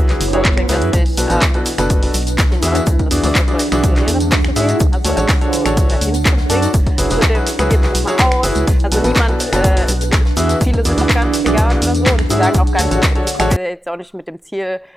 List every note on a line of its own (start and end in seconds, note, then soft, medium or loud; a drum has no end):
0.00 0.16 C#2 medium
0.00 1.61 E4 medium
0.00 3.50 B4 medium
0.00 swell medium
0.09 0.20 F#3 medium
0.09 0.20 E4 medium
0.09 0.20 F#4 medium
0.09 0.20 G#4 medium
0.09 0.20 B4 medium
0.09 snare medium
0.09 clap soft
0.09 closed hi-hat soft
0.21 0.64 F#1 loud
0.21 open hi-hat loud
0.21 shaker medium
0.33 0.44 F#3 medium
0.33 0.44 E4 medium
0.33 0.44 F#4 medium
0.33 0.44 G#4 medium
0.33 0.44 C#5 loud
0.33 closed hi-hat medium
0.45 kick loud
0.45 clap loud
0.45 closed hi-hat medium
0.57 finger snap medium
0.57 closed hi-hat soft
0.69 0.83 C#2 loud
0.69 0.88 E4 medium
0.69 0.88 F#4 medium
0.69 0.88 G#4 medium
0.69 0.88 B4 loud
0.69 snare loud
0.69 open hi-hat loud
0.69 shaker medium
0.82 0.90 F#2 loud
0.82 closed hi-hat medium
0.93 1.02 B1 loud
0.93 6.74 D4 loud
0.93 kick loud
0.93 closed hi-hat medium
0.93 tambourine medium
0.93 shaker medium
0.93 shaker soft
1.06 closed hi-hat soft
1.06 tambourine soft
1.17 1.27 B1 medium
1.17 1.28 B2 medium
1.17 1.28 D4 medium
1.17 1.28 F#4 medium
1.17 1.28 A4 medium
1.17 1.28 B4 medium
1.17 open hi-hat loud
1.17 shaker medium
1.30 1.39 A1 medium
1.30 1.41 B2 medium
1.30 1.41 D4 medium
1.30 1.41 F#4 medium
1.30 1.41 A4 medium
1.30 1.41 B4 medium
1.30 closed hi-hat medium
1.30 tambourine medium
1.30 shaker soft
1.42 kick loud
1.42 snare loud
1.42 clap loud
1.42 closed hi-hat medium
1.42 tambourine medium
1.42 shaker soft
1.42 shaker medium
1.54 1.65 B2 medium
1.54 1.65 D4 medium
1.54 1.65 F#4 medium
1.54 1.65 A4 medium
1.54 1.65 B4 medium
1.54 closed hi-hat soft
1.54 tambourine soft
1.66 open hi-hat loud
1.66 shaker medium
1.78 2.09 F#1 medium
1.78 2.00 B2 loud
1.78 2.00 D4 medium
1.78 2.00 F#4 medium
1.78 2.00 A4 medium
1.78 2.00 B4 loud
1.78 finger snap medium
1.78 closed hi-hat soft
1.78 closed hi-hat medium
1.78 tambourine medium
1.78 shaker soft
1.89 kick loud
1.89 closed hi-hat medium
1.89 tambourine medium
1.89 shaker soft
1.89 shaker medium
2.03 2.14 B2 medium
2.03 2.14 D4 medium
2.03 2.14 F#4 medium
2.03 2.14 A4 medium
2.03 2.14 B4 medium
2.03 open hi-hat medium
2.03 tambourine soft
2.14 2.58 B1 medium
2.14 open hi-hat loud
2.14 shaker medium
2.27 closed hi-hat medium
2.27 closed hi-hat soft
2.27 tambourine medium
2.27 shaker soft
2.38 kick loud
2.38 snare loud
2.38 clap loud
2.38 closed hi-hat medium
2.38 tambourine medium
2.38 shaker medium
2.38 shaker soft
2.50 snare medium
2.50 tambourine soft
2.62 2.81 E2 medium
2.62 2.81 E3 loud
2.62 2.81 E4 medium
2.62 2.81 F#4 medium
2.62 2.81 G#4 medium
2.62 2.81 E5 loud
2.62 open hi-hat loud
2.62 shaker medium
2.75 closed hi-hat soft
2.75 closed hi-hat medium
2.75 tambourine medium
2.75 shaker soft
2.86 2.96 E2 loud
2.86 kick loud
2.86 closed hi-hat medium
2.86 tambourine medium
2.86 shaker medium
2.86 shaker soft
2.99 kick medium
2.99 closed hi-hat soft
2.99 tambourine soft
3.11 3.20 E2 medium
3.11 3.22 E3 medium
3.11 3.22 E4 medium
3.11 3.22 F#4 medium
3.11 3.22 G#4 medium
3.11 3.22 D5 medium
3.11 open hi-hat loud
3.11 shaker medium
3.18 7.52 F#5 medium
3.24 3.32 D2 medium
3.24 3.34 E3 medium
3.24 3.35 E4 medium
3.24 3.34 F#4 medium
3.24 3.35 G#4 medium
3.24 3.34 D5 medium
3.24 open hi-hat medium
3.24 tambourine medium
3.24 shaker soft
3.35 kick loud
3.35 snare loud
3.35 clap loud
3.35 closed hi-hat medium
3.35 tambourine medium
3.35 shaker medium
3.35 shaker soft
3.44 3.59 E3 medium
3.44 3.59 E4 medium
3.44 3.59 F#4 medium
3.44 5.55 G#4 loud
3.44 3.59 G#4 medium
3.44 3.59 D5 medium
3.44 closed hi-hat soft
3.44 tambourine soft
3.59 snare soft
3.59 open hi-hat loud
3.59 shaker medium
3.72 4.03 B1 medium
3.72 3.93 E3 loud
3.72 3.93 E4 medium
3.72 3.93 F#4 medium
3.72 3.93 G#4 medium
3.72 3.93 D5 loud
3.72 finger snap medium
3.72 closed hi-hat medium
3.72 tambourine medium
3.72 shaker soft
3.83 kick loud
3.83 closed hi-hat medium
3.83 tambourine medium
3.83 shaker medium
3.83 shaker soft
3.96 4.07 E3 medium
3.96 4.07 E4 medium
3.96 4.07 F#4 medium
3.96 4.07 G#4 medium
3.96 4.07 D5 medium
3.96 snare medium
3.96 clap soft
3.96 closed hi-hat soft
3.96 tambourine soft
4.08 4.51 E2 medium
4.08 open hi-hat loud
4.08 shaker medium
4.20 closed hi-hat medium
4.20 tambourine medium
4.20 shaker soft
4.31 kick loud
4.31 snare loud
4.31 clap loud
4.31 closed hi-hat medium
4.31 tambourine medium
4.31 shaker medium
4.31 shaker soft
4.44 finger snap medium
4.44 snare soft
4.44 closed hi-hat soft
4.44 tambourine soft
4.56 4.74 G#2 loud
4.56 4.75 E4 loud
4.56 4.75 F#4 medium
4.56 4.75 G#4 medium
4.56 4.75 E5 loud
4.56 open hi-hat loud
4.56 shaker medium
4.68 closed hi-hat medium
4.68 tambourine medium
4.68 shaker soft
4.80 4.90 D2 loud
4.80 kick loud
4.80 closed hi-hat medium
4.80 tambourine medium
4.80 shaker medium
4.80 shaker soft
4.93 closed hi-hat soft
4.93 tambourine soft
5.04 5.14 D2 medium
5.04 5.15 D3 medium
5.04 5.15 D4 medium
5.04 5.15 F#4 medium
5.04 5.15 A4 medium
5.04 5.15 C#5 medium
5.04 open hi-hat loud
5.04 shaker medium
5.17 5.26 A1 medium
5.17 5.28 D3 medium
5.17 5.28 D4 medium
5.17 5.28 F#4 medium
5.17 5.28 A4 medium
5.17 5.28 C#5 medium
5.17 closed hi-hat soft
5.17 tambourine medium
5.17 shaker soft
5.29 kick loud
5.29 snare loud
5.29 clap loud
5.29 closed hi-hat medium
5.29 tambourine medium
5.29 shaker medium
5.29 shaker soft
5.41 5.52 D3 medium
5.41 5.52 D4 medium
5.41 5.52 F#4 medium
5.41 5.52 A4 medium
5.41 5.52 C#5 medium
5.41 7.52 C#5 medium
5.41 closed hi-hat soft
5.41 tambourine soft
5.53 open hi-hat loud
5.53 shaker medium
5.66 5.96 A1 medium
5.66 5.87 D3 medium
5.66 5.87 D4 medium
5.66 5.87 F#4 medium
5.66 5.87 A4 medium
5.66 5.87 C#5 loud
5.66 finger snap medium
5.66 closed hi-hat medium
5.66 closed hi-hat soft
5.66 tambourine medium
5.66 shaker soft
5.77 kick loud
5.77 closed hi-hat medium
5.77 tambourine medium
5.77 shaker medium
5.77 shaker soft
5.89 6.01 D3 medium
5.89 6.01 D4 medium
5.89 6.01 F#4 medium
5.89 6.01 A4 medium
5.89 6.01 C#5 medium
5.89 open hi-hat medium
5.89 tambourine soft
6.01 6.45 D2 medium
6.01 open hi-hat loud
6.01 shaker medium
6.14 closed hi-hat soft
6.14 tambourine medium
6.14 shaker soft
6.25 kick loud
6.25 snare loud
6.25 clap loud
6.25 closed hi-hat medium
6.25 tambourine medium
6.25 shaker medium
6.25 shaker soft
6.37 snare medium
6.37 tambourine soft
6.50 6.68 F#2 medium
6.50 6.68 D4 loud
6.50 6.68 F#4 medium
6.50 6.68 A4 medium
6.50 6.68 D5 loud
6.50 open hi-hat loud
6.50 shaker medium
6.62 closed hi-hat soft
6.62 tambourine medium
6.62 shaker soft
6.74 6.83 F#1 loud
6.74 9.35 E4 medium
6.74 kick loud
6.74 closed hi-hat medium
6.74 tambourine medium
6.74 shaker medium
6.74 shaker soft
6.86 kick medium
6.86 closed hi-hat soft
6.86 tambourine soft
6.98 7.07 F#1 medium
6.98 7.09 F#3 medium
6.98 7.09 E4 medium
6.98 7.09 F#4 medium
6.98 7.09 G#4 medium
6.98 7.09 B4 medium
6.98 open hi-hat loud
6.98 shaker medium
7.10 7.19 E1 medium
7.10 7.22 F#3 medium
7.10 7.22 E4 medium
7.10 7.22 F#4 medium
7.10 7.22 G#4 medium
7.10 7.22 B4 medium
7.10 open hi-hat medium
7.10 tambourine medium
7.10 shaker soft
7.22 kick loud
7.22 snare loud
7.22 clap loud
7.22 closed hi-hat medium
7.22 tambourine medium
7.22 shaker medium
7.22 shaker soft
7.35 7.46 F#3 medium
7.35 7.46 E4 medium
7.35 7.46 F#4 medium
7.35 7.46 G#4 medium
7.35 7.46 B4 medium
7.35 closed hi-hat soft
7.35 tambourine soft
7.46 snare soft
7.46 open hi-hat loud
7.46 shaker medium
7.59 7.90 C#2 medium
7.59 7.80 F#3 medium
7.59 7.80 E4 medium
7.59 7.80 F#4 medium
7.59 7.80 G#4 medium
7.59 7.80 B4 loud
7.59 11.24 B4 medium
7.59 finger snap medium
7.59 closed hi-hat medium
7.59 tambourine medium
7.59 shaker soft
7.71 kick loud
7.71 closed hi-hat medium
7.71 tambourine medium
7.71 shaker medium
7.71 shaker soft
7.83 7.94 F#3 medium
7.83 7.94 E4 medium
7.83 7.94 F#4 medium
7.83 7.94 G#4 medium
7.83 7.94 B4 medium
7.83 snare medium
7.83 clap soft
7.83 closed hi-hat soft
7.83 tambourine soft
7.95 8.04 B1 medium
7.95 open hi-hat loud
7.95 shaker medium
8.07 8.18 F#3 medium
8.07 8.18 E4 medium
8.07 8.18 F#4 medium
8.07 8.18 G#4 medium
8.07 8.18 C#5 loud
8.07 closed hi-hat soft
8.07 tambourine medium
8.07 shaker soft
8.19 kick loud
8.19 snare loud
8.19 clap loud
8.19 closed hi-hat medium
8.19 tambourine medium
8.19 shaker medium
8.19 shaker soft
8.31 finger snap medium
8.31 snare soft
8.31 closed hi-hat soft
8.31 tambourine soft
8.43 8.52 F#1 medium
8.43 8.62 E4 loud
8.43 8.62 F#4 medium
8.43 8.62 G#4 medium
8.43 8.62 B4 loud
8.43 open hi-hat loud
8.43 shaker medium
8.55 8.64 C#2 medium
8.55 closed hi-hat medium
8.55 tambourine medium
8.55 shaker soft
8.67 8.77 B1 loud
8.67 13.56 D4 medium
8.67 kick loud
8.67 closed hi-hat medium
8.67 tambourine medium
8.67 shaker medium
8.67 shaker soft
8.79 closed hi-hat soft
8.79 tambourine soft
8.92 9.01 B1 loud
8.92 9.02 B2 medium
8.92 9.02 D4 medium
8.92 9.02 F#4 medium
8.92 9.02 A4 medium
8.92 9.02 B4 medium
8.92 open hi-hat loud
8.92 shaker medium
9.04 9.13 A1 medium
9.04 9.15 B2 medium
9.04 9.15 D4 medium
9.04 9.15 F#4 medium
9.04 9.15 A4 medium
9.04 9.15 B4 medium
9.04 closed hi-hat medium
9.04 tambourine medium
9.04 shaker soft
9.16 kick loud
9.16 snare loud
9.16 clap loud
9.16 closed hi-hat medium
9.16 tambourine medium
9.16 shaker medium
9.16 shaker soft
9.28 9.39 B2 medium
9.28 9.39 D4 medium
9.28 9.39 F#4 medium
9.28 9.39 A4 medium
9.28 9.39 B4 medium
9.28 closed hi-hat soft
9.28 tambourine soft
9.40 open hi-hat loud
9.40 shaker medium
9.53 9.83 F#1 medium
9.53 9.74 B2 loud
9.53 9.74 D4 medium
9.53 9.74 F#4 medium
9.53 9.74 A4 medium
9.53 9.74 B4 loud
9.53 finger snap medium
9.53 closed hi-hat soft
9.53 tambourine medium
9.53 shaker soft
9.64 kick loud
9.64 closed hi-hat medium
9.64 tambourine medium
9.64 shaker loud
9.64 shaker soft
9.77 9.88 B2 medium
9.77 9.88 D4 medium
9.77 9.88 F#4 medium
9.77 9.88 A4 medium
9.77 9.88 B4 medium
9.77 open hi-hat medium
9.77 tambourine soft
9.88 10.32 B1 medium
9.88 open hi-hat loud
9.88 shaker medium
10.01 closed hi-hat soft
10.01 tambourine medium
10.01 shaker soft
10.13 kick loud
10.13 snare loud
10.13 clap loud
10.13 closed hi-hat medium
10.13 tambourine medium
10.13 shaker medium
10.13 shaker soft
10.25 snare medium
10.25 tambourine soft
10.37 10.55 E2 medium
10.37 10.55 E3 loud
10.37 10.55 E4 medium
10.37 10.55 F#4 medium
10.37 10.55 G#4 medium
10.37 10.55 E5 loud
10.37 open hi-hat loud
10.37 shaker medium
10.49 closed hi-hat medium
10.49 closed hi-hat soft
10.49 tambourine medium
10.49 shaker soft
10.61 10.70 E2 loud
10.61 kick loud
10.61 closed hi-hat medium
10.61 tambourine medium
10.61 shaker medium
10.61 shaker soft
10.74 kick medium
10.74 closed hi-hat soft
10.74 tambourine soft
10.84 10.94 E2 loud
10.84 10.96 E3 medium
10.84 10.96 E4 medium
10.84 10.96 F#4 medium
10.84 10.96 G#4 medium
10.84 10.96 D5 medium
10.84 open hi-hat loud
10.84 shaker medium
10.98 11.06 D2 loud
10.98 11.09 E3 medium
10.98 11.09 E4 medium
10.98 11.09 F#4 medium
10.98 11.09 G#4 medium
10.98 11.09 D5 medium
10.98 open hi-hat medium
10.98 tambourine medium
10.98 shaker soft
11.09 kick loud
11.09 snare loud
11.09 clap loud
11.09 closed hi-hat medium
11.09 tambourine medium
11.09 shaker soft
11.09 shaker medium
11.15 13.32 G#4 medium
11.22 11.33 E3 medium
11.22 11.33 E4 medium
11.22 11.33 F#4 medium
11.22 11.33 G#4 medium
11.22 11.33 D5 medium
11.22 closed hi-hat soft
11.22 tambourine soft
11.33 13.56 F#5 medium
11.33 snare soft
11.33 open hi-hat loud
11.33 shaker medium
11.46 11.77 B1 medium
11.46 11.67 E3 loud
11.46 11.67 E4 medium
11.46 11.67 F#4 medium
11.46 11.67 G#4 medium
11.46 11.67 D5 loud
11.46 finger snap medium
11.46 closed hi-hat medium
11.46 tambourine medium
11.46 shaker soft
11.57 kick loud
11.57 closed hi-hat medium
11.57 tambourine medium
11.57 shaker loud
11.57 shaker soft
11.70 11.81 E3 medium
11.70 11.81 E4 medium
11.70 11.81 F#4 medium
11.70 11.81 G#4 medium
11.70 11.81 D5 medium
11.70 snare medium
11.70 clap soft
11.70 closed hi-hat soft
11.70 tambourine soft
11.82 12.25 E2 medium
11.82 open hi-hat loud
11.82 shaker medium
11.95 closed hi-hat medium
11.95 tambourine medium
11.95 shaker soft
12.06 kick loud
12.06 snare loud
12.06 clap loud
12.06 closed hi-hat medium
12.06 tambourine medium
12.06 shaker medium
12.06 shaker soft
12.18 finger snap medium
12.18 snare soft
12.18 closed hi-hat soft
12.18 tambourine soft
12.30 12.48 G#2 medium
12.30 12.49 E4 loud
12.30 12.49 F#4 loud
12.30 12.49 G#4 medium
12.30 12.49 E5 loud
12.30 open hi-hat loud
12.30 shaker medium
12.43 closed hi-hat medium
12.43 tambourine medium
12.43 shaker soft
12.54 12.64 D2 loud
12.54 kick loud
12.54 closed hi-hat medium
12.54 tambourine medium
12.54 shaker medium
12.54 shaker soft
12.67 13.56 C#5 loud
12.67 closed hi-hat soft
12.67 tambourine soft
12.79 12.88 D2 medium
12.79 12.89 D3 medium
12.79 12.89 D4 medium
12.79 12.89 F#4 medium
12.79 12.89 A4 medium
12.79 12.89 C#5 medium
12.79 open hi-hat loud
12.79 shaker medium
12.91 13.00 A1 loud
12.91 13.02 D3 medium
12.91 13.02 D4 medium
12.91 13.02 F#4 medium
12.91 13.02 A4 medium
12.91 13.02 C#5 medium
12.91 closed hi-hat medium
12.91 tambourine medium
12.91 shaker soft
13.03 kick loud
13.03 snare loud
13.03 clap loud
13.03 closed hi-hat medium
13.03 tambourine medium
13.03 shaker medium
13.03 shaker soft
13.15 13.26 D3 medium
13.15 13.26 D4 medium
13.15 13.26 F#4 medium
13.15 13.26 A4 medium
13.15 13.26 C#5 medium
13.15 closed hi-hat soft
13.15 tambourine soft
13.27 open hi-hat medium
13.27 shaker medium
13.39 13.56 A1 medium
13.39 13.56 D3 loud
13.39 13.56 D4 medium
13.39 13.56 F#4 medium
13.39 13.56 A4 medium
13.39 13.56 C#5 loud
13.39 finger snap medium
13.39 closed hi-hat soft
13.39 closed hi-hat medium
13.39 tambourine medium
13.39 shaker soft
13.51 kick loud
13.51 closed hi-hat medium
13.51 tambourine medium
13.51 shaker medium
13.51 shaker soft